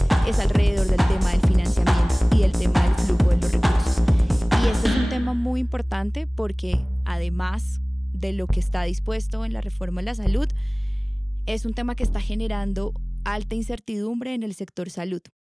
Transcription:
0.00 F1, closed hi-hat
0.11 kick, clap, closed hi-hat
0.17 closed hi-hat
0.22 F1, closed hi-hat
0.33 G1, open hi-hat
0.44 F1, closed hi-hat
0.55 kick, closed hi-hat
0.66 F1, closed hi-hat
0.77 F1, open hi-hat
0.88 F1, closed hi-hat
0.99 kick, clap, closed hi-hat
1.10 F1, closed hi-hat
1.21 F1, open hi-hat
1.32 F1, closed hi-hat
1.43 kick, closed hi-hat
1.54 A#1, closed hi-hat
1.65 A#1, open hi-hat
1.76 A#1, closed hi-hat
1.87 kick, clap, closed hi-hat
1.93 closed hi-hat
1.98 A#1, closed hi-hat
2.10 C2, open hi-hat
2.21 A#1, closed hi-hat
2.32 kick, closed hi-hat
2.43 A#1, closed hi-hat
2.54 A#1, open hi-hat
2.65 A#1, closed hi-hat
2.76 kick, clap, closed hi-hat
2.87 A#1, closed hi-hat
2.98 A#1, open hi-hat
3.09 A#1, closed hi-hat
3.20 kick, closed hi-hat
3.31 A#1, closed hi-hat
3.42 A#1, open hi-hat
3.53 A#1, closed hi-hat
3.64 kick, clap, closed hi-hat
3.69 closed hi-hat
3.75 A#1, closed hi-hat
3.86 C2, open hi-hat
3.97 A#1, closed hi-hat
4.08 kick, closed hi-hat
4.19 A#1, closed hi-hat
4.30 A#1, kick, open hi-hat
4.41 A#1, closed hi-hat
4.52 kick, snare, clap, closed hi-hat
4.63 A#1, snare, closed hi-hat
4.74 A#1, open hi-hat
4.85 A#1, snare, closed hi-hat
4.96 C2
6.73 C2
8.49 G1
10.26 G1
12.02 F1

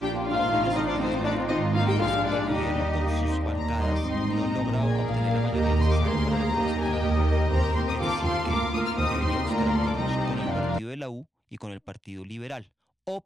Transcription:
Already playing: A#1
0.01 D4 G4 G5
0.13 A#3 F4
0.25 D4 F4 F5
0.39 A#3 F4
0.51 A1 A3 D#4 F4
0.64 C4 F4
0.75 A3 D#4 D#5
0.87 C4 D4 F4 D5
0.99 A3 C4 D#4 C5
1.12 C4 F4
1.24 A3 D4 D#4 D5
1.36 C4 F4
1.48 G#1 C4 D#4 F4 D#5
1.73 A#3 D#4 F4 F5
1.86 G4 G5
1.99 A#1 G#3 D4 F4 F5
2.24 D4 D5
2.50 D#2 G3 D#4 G4 D#5
3.03 A#3
3.29 C4
3.43 D4
3.55 D#2 A#5
3.80 G3 D#4 D#5 C6
3.94 D6
4.05 G#1 G#2 C4 D#4 D#5 C6
4.30 C4 D#4 D#5 A#5
4.55 A#1 A#2
4.80 A#3 G#4 A#4 D5 G#5
4.93 G5
5.05 A#1 A#2 F5
5.30 A#3 G#4 A#4 D5
5.55 D#2 A#3 G4 A#4 D#5 A#5
5.80 A#3 G4 A#4 D#5 C6
5.93 D6
6.05 D2 A#3 G#4 A#4 F5 C6
6.30 A#3 G#4 A#4 F5 A#5
6.54 D#2 A#3 G4 A#4 D#5
6.79 A#3 G4 A#4 D#5 G#5
6.92 G5
7.03 D#2 D#5
7.27 A#3 G4 A#4 D#5
7.51 D#2 C4 G4 A#4 C5 A#5
7.76 D#2 C4 G4 A#4 C5 C6
7.88 D#6
8.00 D#2 C4 F4 A4 F5 D6
8.24 D#2 C4 F4 A4 F5 C6
8.49 D2 A#3 F4 A#4 F5 D6
8.73 D2 A#3 F4 A#4 F5 D#6
8.86 F6
8.97 D#2 C4 D#4 G4 C5 D#6
9.22 D#2 C4 D#4 G4 C5 C6
9.47 D2 A#3 F4 A#4 D5 A#5
9.73 A4 C6
9.86 D6
9.97 C2 C4 D#4 G4 D#5 A#5
10.23 A5
10.37 G5
10.48 F1 F2 D4 F4 A#4 D5 F5

